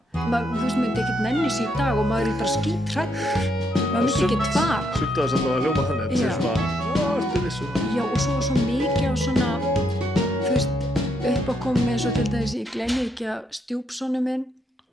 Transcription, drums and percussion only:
3.35 kick, snare
3.60 snare
3.75 snare, hi-hat pedal
4.00 snare
4.15 kick, snare
4.40 snare
4.55 snare, hi-hat pedal
4.80 snare
4.95 kick, snare
5.20 snare
5.35 snare, hi-hat pedal
5.60 snare
5.75 kick, snare
6.15 snare, hi-hat pedal
6.40 snare
6.55 kick, snare
6.68 snare
6.80 snare
6.95 kick, snare, hi-hat pedal
7.20 snare
7.28 snare
7.36 kick, snare
7.61 snare
7.75 kick, snare, hi-hat pedal
8.00 snare
8.15 kick, snare
8.28 snare
8.40 snare
8.56 kick, snare, hi-hat pedal
8.80 snare
8.88 snare
8.96 kick, snare
9.21 snare
9.36 kick, snare, hi-hat pedal
9.61 snare
9.76 kick, snare
9.89 snare
10.01 snare
10.16 kick, snare, hi-hat pedal
10.41 snare
10.48 snare
10.56 kick, snare
10.81 snare
10.96 kick, snare, hi-hat pedal
11.21 snare
11.36 kick, snare
11.49 snare
11.60 snare
11.76 kick, snare, hi-hat pedal
12.00 snare
12.08 snare
12.15 kick, snare
12.40 snare

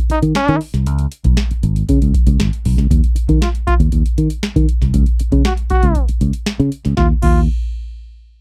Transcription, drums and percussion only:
0.10 closed hi-hat
0.23 closed hi-hat
0.35 snare, closed hi-hat
0.48 closed hi-hat
0.61 open hi-hat
0.74 snare, closed hi-hat
0.86 closed hi-hat
0.99 closed hi-hat
1.12 closed hi-hat
1.24 kick, closed hi-hat
1.37 snare, closed hi-hat
1.51 closed hi-hat
1.63 closed hi-hat
1.76 closed hi-hat
1.89 kick, closed hi-hat
2.02 closed hi-hat
2.14 kick, closed hi-hat
2.27 closed hi-hat
2.40 snare, closed hi-hat
2.53 closed hi-hat
2.65 kick, open hi-hat
2.78 snare, closed hi-hat
2.91 kick, closed hi-hat
3.04 closed hi-hat
3.16 closed hi-hat
3.29 kick, closed hi-hat
3.42 snare, closed hi-hat
3.55 closed hi-hat
3.67 kick, closed hi-hat
3.80 closed hi-hat
3.92 kick, closed hi-hat
4.06 closed hi-hat
4.18 closed hi-hat
4.30 closed hi-hat
4.43 snare, closed hi-hat
4.56 kick, closed hi-hat
4.69 closed hi-hat
4.82 snare, closed hi-hat
4.94 kick, closed hi-hat
5.06 closed hi-hat
5.20 closed hi-hat
5.32 kick, closed hi-hat
5.45 snare, closed hi-hat
5.57 closed hi-hat
5.70 kick, closed hi-hat
5.83 closed hi-hat
5.95 kick, closed hi-hat
6.09 closed hi-hat
6.21 closed hi-hat
6.33 closed hi-hat
6.46 snare, closed hi-hat
6.60 closed hi-hat
6.72 closed hi-hat
6.85 snare, closed hi-hat
6.97 kick, snare
7.22 kick, crash

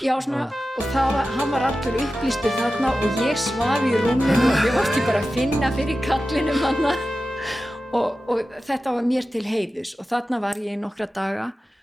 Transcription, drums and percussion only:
0.80 high bongo, high conga, high timbale, long guiro, maracas
0.95 high conga, maracas
1.10 high bongo, high conga, high timbale, short guiro, claves, maracas
1.24 high bongo, high conga, high timbale, short guiro, maracas
1.39 high bongo, high conga, high timbale, long guiro, claves, maracas
1.54 high bongo, high conga, maracas
1.69 high bongo, low bongo, high conga, high timbale, low timbale, short guiro, maracas
1.84 high bongo, high conga, short guiro, maracas
1.99 high bongo, high conga, high timbale, long guiro, claves, maracas
2.13 high bongo, high conga, high timbale, maracas
2.28 high bongo, high conga, short guiro, maracas
2.43 high conga, high timbale, short guiro, maracas
2.57 high bongo, high conga, high timbale, long guiro, claves, maracas
2.72 high bongo, high conga, high timbale, maracas
2.87 high bongo, low bongo, high conga, short guiro, maracas
3.02 high bongo, high conga, high timbale, short guiro, claves, maracas
3.16 high bongo, high timbale, long guiro, maracas
3.31 high conga, maracas
3.46 high bongo, high conga, high timbale, short guiro, claves, maracas
3.61 high bongo, high conga, high timbale, short guiro, maracas
3.75 high bongo, high conga, high timbale, long guiro, claves, maracas
3.90 high bongo, high conga, maracas
4.05 high bongo, low bongo, high conga, high timbale, low timbale, short guiro, maracas
4.20 high bongo, high conga, short guiro, maracas
4.34 high bongo, high conga, high timbale, claves, maracas
4.49 high bongo, high conga, high timbale, maracas
4.64 high bongo, high conga, short guiro, maracas
4.74 high conga
4.79 high timbale, short guiro, maracas
4.84 low conga
4.93 high bongo, low conga, high timbale, long guiro, claves, maracas
5.03 low conga
5.08 high bongo, high timbale, maracas
5.23 high bongo, low bongo, low timbale, short guiro, maracas
5.33 low conga
5.37 high bongo, high timbale, short guiro, claves, maracas
5.42 low conga
5.52 low bongo, low conga, low timbale, long guiro, claves, maracas

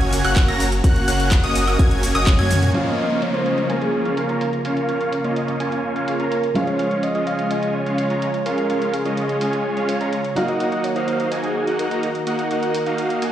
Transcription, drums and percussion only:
0.01 closed hi-hat, shaker
0.13 open hi-hat, ride, shaker
0.25 closed hi-hat, high woodblock, shaker
0.36 kick, clap, closed hi-hat, shaker
0.48 closed hi-hat, high woodblock, shaker
0.60 open hi-hat, ride, shaker
0.72 closed hi-hat, shaker
0.84 kick, closed hi-hat, shaker
0.96 closed hi-hat, shaker
1.08 open hi-hat, ride, shaker
1.20 closed hi-hat, shaker
1.31 kick, clap, closed hi-hat, shaker
1.44 closed hi-hat, shaker
1.55 open hi-hat, ride, shaker
1.67 closed hi-hat, high woodblock, shaker
1.79 kick, closed hi-hat, shaker
1.91 closed hi-hat, shaker
2.03 open hi-hat, ride, shaker
2.15 closed hi-hat, high woodblock, shaker
2.27 kick, clap, closed hi-hat, high tom, shaker
2.39 closed hi-hat, high tom, high woodblock, shaker
2.51 open hi-hat, mid tom, ride, shaker
2.63 closed hi-hat, mid tom, shaker
2.74 closed hi-hat
2.86 closed hi-hat
2.98 closed hi-hat
3.10 closed hi-hat
3.22 closed hi-hat
3.34 closed hi-hat
3.46 closed hi-hat
3.58 closed hi-hat
3.70 closed hi-hat
3.82 closed hi-hat
4.05 closed hi-hat
4.17 closed hi-hat
4.29 closed hi-hat
4.41 closed hi-hat
4.53 closed hi-hat
4.65 closed hi-hat
4.77 closed hi-hat
4.89 closed hi-hat
5.01 closed hi-hat
5.13 closed hi-hat
5.24 closed hi-hat
5.36 closed hi-hat
5.48 closed hi-hat
5.60 closed hi-hat
5.72 closed hi-hat
5.96 closed hi-hat
6.08 closed hi-hat
6.20 closed hi-hat
6.32 closed hi-hat
6.44 closed hi-hat
6.55 closed hi-hat
6.67 closed hi-hat
6.79 closed hi-hat
6.91 closed hi-hat
7.03 closed hi-hat
7.15 closed hi-hat
7.27 closed hi-hat
7.39 closed hi-hat
7.51 closed hi-hat
7.63 closed hi-hat
7.86 closed hi-hat
7.98 closed hi-hat
8.10 closed hi-hat
8.22 closed hi-hat
8.34 closed hi-hat
8.46 closed hi-hat
8.58 closed hi-hat
8.70 closed hi-hat
8.82 closed hi-hat
8.94 closed hi-hat
9.05 closed hi-hat
9.17 closed hi-hat
9.29 closed hi-hat
9.41 closed hi-hat
9.53 closed hi-hat
9.77 closed hi-hat
9.89 closed hi-hat
10.01 closed hi-hat
10.13 closed hi-hat
10.25 closed hi-hat
10.36 closed hi-hat
10.48 closed hi-hat
10.60 closed hi-hat
10.72 closed hi-hat
10.84 closed hi-hat
10.96 closed hi-hat
11.08 closed hi-hat
11.20 closed hi-hat
11.32 closed hi-hat
11.44 closed hi-hat
11.67 closed hi-hat
11.79 closed hi-hat
11.91 closed hi-hat
12.03 closed hi-hat
12.15 closed hi-hat
12.27 closed hi-hat
12.39 closed hi-hat
12.51 closed hi-hat
12.63 closed hi-hat
12.75 closed hi-hat
12.86 closed hi-hat
12.98 closed hi-hat
13.10 closed hi-hat
13.22 closed hi-hat

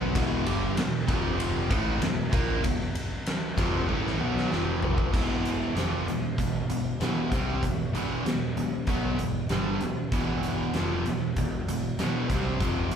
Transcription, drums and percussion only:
0.15 kick, ride
0.46 ride
0.77 snare, ride
1.08 kick, ride
1.40 ride
1.71 kick, ride
2.02 snare, ride
2.33 kick, ride
2.64 kick, ride
2.81 snare
2.95 ride
3.26 snare, ride
3.58 kick, ride
3.89 kick
4.07 snare
4.37 snare
4.52 snare
4.83 floor tom
4.98 kick
5.14 kick, crash
5.45 closed hi-hat
5.77 snare, closed hi-hat
6.08 snare, closed hi-hat
6.38 kick, closed hi-hat
6.70 closed hi-hat
7.01 snare, closed hi-hat
7.32 kick, closed hi-hat
7.63 kick, closed hi-hat
7.95 closed hi-hat
8.26 snare, closed hi-hat
8.57 closed hi-hat
8.87 kick, closed hi-hat
9.19 closed hi-hat
9.49 snare, closed hi-hat
9.81 closed hi-hat
10.12 kick, closed hi-hat
10.43 closed hi-hat
10.74 snare, closed hi-hat
11.06 snare, closed hi-hat
11.36 kick, closed hi-hat
11.69 closed hi-hat
11.99 snare, closed hi-hat
12.30 kick, closed hi-hat
12.61 kick, closed hi-hat
12.91 closed hi-hat

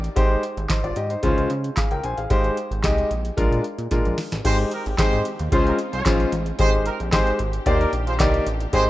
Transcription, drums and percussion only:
0.04 closed hi-hat
0.16 kick, closed hi-hat
0.43 closed hi-hat
0.57 closed hi-hat
0.70 kick, snare, clap, closed hi-hat
0.84 closed hi-hat
0.96 closed hi-hat
1.10 closed hi-hat
1.23 kick, closed hi-hat
1.38 closed hi-hat
1.50 closed hi-hat
1.64 closed hi-hat
1.76 kick, snare, clap, closed hi-hat
1.91 closed hi-hat
2.04 closed hi-hat
2.18 closed hi-hat
2.30 kick, closed hi-hat
2.44 closed hi-hat
2.57 closed hi-hat
2.72 closed hi-hat
2.84 kick, snare, clap, closed hi-hat
2.98 closed hi-hat
3.11 closed hi-hat
3.25 closed hi-hat
3.38 kick, closed hi-hat
3.52 closed hi-hat
3.64 closed hi-hat
3.79 closed hi-hat
3.91 kick, snare, closed hi-hat
4.05 closed hi-hat
4.18 snare, open hi-hat
4.32 snare, closed hi-hat
4.45 kick, closed hi-hat, crash
4.71 closed hi-hat
4.86 closed hi-hat
4.98 kick, snare, clap, closed hi-hat
5.13 closed hi-hat
5.25 closed hi-hat
5.39 closed hi-hat
5.52 kick, closed hi-hat
5.67 closed hi-hat
5.79 closed hi-hat
5.93 closed hi-hat
6.05 kick, snare, clap, closed hi-hat
6.20 closed hi-hat
6.32 closed hi-hat
6.46 closed hi-hat
6.59 kick, closed hi-hat
6.86 closed hi-hat
7.00 closed hi-hat
7.12 kick, snare, clap, closed hi-hat
7.27 closed hi-hat
7.39 closed hi-hat
7.53 closed hi-hat
7.66 kick, closed hi-hat
7.81 closed hi-hat
7.93 closed hi-hat
8.07 closed hi-hat
8.19 kick, snare, clap, closed hi-hat
8.34 closed hi-hat
8.47 closed hi-hat
8.60 closed hi-hat
8.73 kick, closed hi-hat

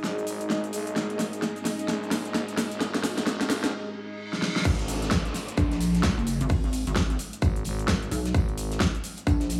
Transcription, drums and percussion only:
0.04 snare, shaker
0.18 shaker
0.27 open hi-hat, shaker
0.41 closed hi-hat, shaker
0.50 snare, shaker
0.64 closed hi-hat, shaker
0.73 open hi-hat, shaker
0.87 closed hi-hat, shaker
0.96 snare, shaker
1.10 closed hi-hat
1.19 snare, open hi-hat, shaker
1.33 closed hi-hat, shaker
1.42 snare, shaker
1.56 closed hi-hat, shaker
1.65 snare, open hi-hat, shaker
1.79 closed hi-hat, shaker
1.88 snare, shaker
2.03 shaker
2.11 snare, open hi-hat, shaker
2.25 closed hi-hat, shaker
2.34 snare, shaker
2.48 closed hi-hat, shaker
2.57 snare, open hi-hat, shaker
2.71 closed hi-hat, shaker
2.81 snare, shaker
2.95 snare, closed hi-hat
3.04 snare, open hi-hat, shaker
3.18 snare, closed hi-hat, shaker
3.27 snare, shaker
3.41 snare, closed hi-hat, shaker
3.50 snare, open hi-hat, shaker
3.64 snare, closed hi-hat, shaker
4.33 snare
4.42 snare
4.56 snare
4.65 kick, crash, tambourine, shaker
4.79 closed hi-hat
4.88 open hi-hat, tambourine, shaker
5.02 snare, closed hi-hat, shaker
5.11 kick, snare, tambourine, shaker
5.25 closed hi-hat, shaker
5.34 snare, open hi-hat, tambourine, shaker
5.48 closed hi-hat, shaker
5.57 kick, tambourine, shaker
5.71 snare, closed hi-hat, shaker
5.80 snare, open hi-hat, tambourine, shaker
5.95 snare, closed hi-hat, shaker
6.03 kick, snare, tambourine, shaker
6.18 shaker
6.27 open hi-hat, tambourine, shaker
6.41 closed hi-hat, shaker
6.49 kick, open hi-hat, shaker
6.64 closed hi-hat
6.73 open hi-hat, tambourine, shaker
6.87 closed hi-hat, shaker
6.96 kick, snare, tambourine, shaker
7.10 closed hi-hat, shaker
7.19 open hi-hat, tambourine, shaker
7.33 closed hi-hat, shaker
7.42 kick, tambourine, shaker
7.56 closed hi-hat, shaker
7.65 open hi-hat, tambourine, shaker
7.79 closed hi-hat, shaker
7.88 kick, snare, tambourine, shaker
8.02 closed hi-hat, shaker
8.11 open hi-hat, tambourine, shaker
8.26 snare, closed hi-hat, shaker
8.35 kick, tambourine, shaker
8.49 closed hi-hat
8.58 open hi-hat, tambourine, shaker
8.72 snare, closed hi-hat, shaker
8.80 kick, snare, tambourine, shaker
8.95 closed hi-hat, shaker
9.04 open hi-hat, tambourine, shaker
9.17 closed hi-hat, shaker
9.27 kick, tambourine, shaker
9.40 snare, closed hi-hat, shaker
9.49 snare, open hi-hat, tambourine, shaker

